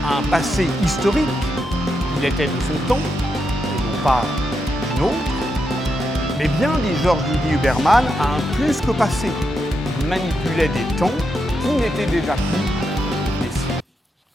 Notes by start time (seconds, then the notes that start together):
Already playing: D3 A3 D4
0.09 D3, snare
0.24 C2 D3 A3 D4, kick, ride
0.39 D2, snare
0.54 C2 C3 G3 C4, kick, ride
0.69 snare
0.82 C2 C3 G3 C4 G5, kick, ride
0.97 C2, snare
1.01 A#5
1.12 C2 C3 G3 C4, kick, ride
1.26 C3, snare
1.41 F#2 C3 G3 C4 D6, kick, ride
1.56 F1 C6, snare
1.71 F1 F2 C3 F3, kick, ride
1.86 F1, snare
2.00 F1 F2 C3 F3, kick, ride
2.16 A1, snare
2.30 F1 F2 C3 F3, kick, ride
2.45 F2, snare
2.59 D2 F2 C3 F3, kick, snare
2.75 A1, snare
2.89 G1 G2 D3 G3, kick, crash
3.05 snare
3.19 G1 G2 D3 G3, kick, ride
3.24 G5
3.35 G1 A#5, snare
3.49 G1 G2 D3 G3, kick, ride
3.64 G2, snare
3.78 D2 G2 D3 G3 D6, kick, ride
3.93 C2 D6, snare
4.08 D2 D3 A3 D4, kick, ride
4.23 D2, snare
4.37 D2 D3 A3 D4, kick, ride
4.52 G2, snare
4.67 D2 D3 A3 D4, kick, ride
4.82 D3, snare
4.91 A5
4.96 C2 D3 A3 D4 B5, kick, ride
5.10 D2 A5, snare
5.21 A5
5.26 C2 C3 G3 C4, kick, ride
5.31 B5
5.39 A5, snare
5.49 A5
5.55 C2 C3 G3 C4 B5, kick, ride
5.67 C2 A5, snare
5.78 E5
5.85 C2 C3 G3 C4, kick, ride
6.00 C3, snare
6.15 E2 C3 G3 C4, kick, ride
6.30 F1, snare
6.44 F1 F2 C3 F3, kick, snare
6.61 F1
6.74 F1 F2 C3 F3, kick, high tom
6.89 A1 E5, high tom
7.04 F1 F2 C3 F3, kick, mid tom
7.21 F2 F5
7.34 D2 F2 C3 F3, kick, floor tom
7.49 F1 G5, floor tom
7.64 G1 G2 D3 G3, kick, crash
7.79 G1 D4 D5, snare
7.86 E4 E5
7.93 E1 G2 D3 G3, kick, ride
8.07 G2 F#4 F#5, snare
8.20 D2 G4 G5, kick, ride
8.24 G2 D3 G3
8.35 G1 E4 E5, snare
8.49 G3 F#4 F#5, kick, ride
8.54 F#1 G2 D3
8.63 G5
8.67 F1 G4, snare
8.80 F1 A4 A5, kick, ride
8.84 F2 C3 F3
8.93 F4 F5
8.99 snare
9.09 F1 F3 A4 A5, kick, ride
9.13 F2 C3
9.27 C2, snare
9.41 D2 D3 A3 D4, kick, ride
9.57 D3, snare
9.71 D2 D3 A3 D4, kick, ride
9.86 A1, snare
10.00 G1 G2 D3 G3, kick, ride
10.16 G1 F#4 F#5, snare
10.27 E1 G2 D3 G3 G4 G5, kick, ride
10.44 G2, snare
10.48 A4 A5
10.60 D2 G2 D3 G3 B4 B5, kick, ride
10.75 G1 G4 G5, snare
10.90 D2 G2 D3 G3 A4 A5, kick, ride
11.05 F1 B4 B5, snare
11.19 F1 F2 C3 F3 C5 C6, kick, ride
11.35 A4 A5, snare
11.49 F1 F2 C3 F3 C5 C6, kick, ride
11.64 F1, snare
11.78 D2 D3 A3 D4, kick, snare
11.93 D3, snare
12.08 D2 D3 A3 D4, kick, snare
12.23 D2, snare
12.37 G1 G2 D3 G3, kick, crash
12.53 G1 E4 E5, snare
12.60 F#4 F#5
12.67 E1 G2 D3 G3, kick, ride
12.82 G2 G4 G5, snare
12.96 D2 G2 D3 G3 B4 B5, kick, ride
13.12 G1 G4 G5, snare
13.26 D2 G2 D3 G3, kick, ride
13.41 F1, snare
13.55 F1 F2 C3 F3, kick, ride
13.70 F4 F5, snare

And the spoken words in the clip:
à un passé historique, il était de son temps et non pas d'une autre, mais bien, dit Georges Didier Huberman, à un plus que passé. Il manipulait des temps qui n'étaient déjà plus les siens.